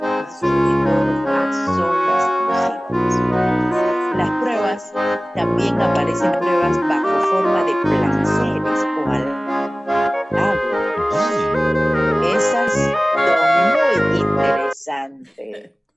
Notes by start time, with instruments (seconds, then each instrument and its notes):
0.01 accordion G#3 C4 D#4
0.43 tuba C#2, trumpet C#4, clarinet F4
0.83 accordion F3 G#3 C#4, trumpet G#3, clarinet D#4
1.24 accordion F3 G#3 C#4, trumpet G#3, clarinet C#4
1.67 tuba F#2, trumpet C#4, clarinet F#4
2.06 accordion F#3 A#3 C#4
2.48 accordion F#3 A#3 C#4
2.90 tuba B1, trumpet B3, clarinet F4
3.30 accordion F#3 B3 D#4, clarinet D#4
3.35 trumpet B3
3.71 accordion F#3 B3 D#4, trumpet B3, clarinet F4
4.12 tuba G#1, trumpet C4, clarinet D#4
4.53 accordion G#3 C4 D#4
4.94 accordion G#3 C4 D#4
5.36 tuba A#1, trumpet C#4, clarinet F4
5.58 trumpet A#3, clarinet C#4
5.77 accordion F3 A#3 C#4, trumpet C#4, clarinet F4
6.19 accordion F3 A#3 C#4, trumpet A#3, clarinet D#4
6.41 trumpet C#4, clarinet F4
6.62 tuba D#2
6.81 trumpet C4, clarinet D#4
7.03 accordion G3 A#3 D#4, trumpet D#4, clarinet G4
7.42 accordion G3 A#3 D#4, trumpet C#4, clarinet F4
7.83 tuba G#1, clarinet D#4
7.89 trumpet C4
8.06 trumpet A#3, clarinet C#4
8.24 accordion G#3 C4 D#4, trumpet C4, clarinet D#4
8.63 accordion G#3 C4 D#4, clarinet D#4
8.68 trumpet C4
9.05 tuba C#2, trumpet G#3, clarinet C#4
9.47 accordion G#3 C#4 F4
9.87 accordion G#3 C#4 F4
10.13 trumpet A#4, clarinet C#5
10.31 tuba G#1, trumpet G#4, clarinet C5
10.70 accordion G#3 C4 D#4, trumpet D#4, clarinet A#4
10.95 trumpet F4, clarinet G#4
11.11 accordion G#3 C4 D#4, clarinet G#4
11.16 trumpet D#4
11.52 tuba D#2, clarinet C5
11.57 trumpet G#4
11.74 trumpet G#4, clarinet C5
11.93 accordion G#3 C4 D#4, clarinet A#4
11.99 trumpet D#4
12.13 clarinet G#4
12.18 trumpet F4
12.33 accordion G#3 C4 D#4, trumpet G#4, clarinet C5
12.55 trumpet G#4, clarinet C5
12.74 tuba C#2, trumpet G#4, clarinet C#5
12.94 trumpet C5, clarinet D#5
13.14 accordion G#3 C#4 F4, trumpet C#5, clarinet F5
13.36 clarinet F5
13.40 trumpet C#5
13.55 accordion G#3 C#4 F4
13.75 clarinet C#5
13.80 trumpet A#4
13.95 tuba G#1, clarinet A#4
14.00 trumpet F4
14.18 trumpet F4, clarinet G#4
14.36 accordion G#3 C#4 F4, trumpet F4, clarinet A#4
14.58 trumpet G#4, clarinet C5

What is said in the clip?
y sobre todo a solas consigo mismo. Las pruebas también aparecen pruebas bajo forma de placeres o halagos. Esas son muy interesantes.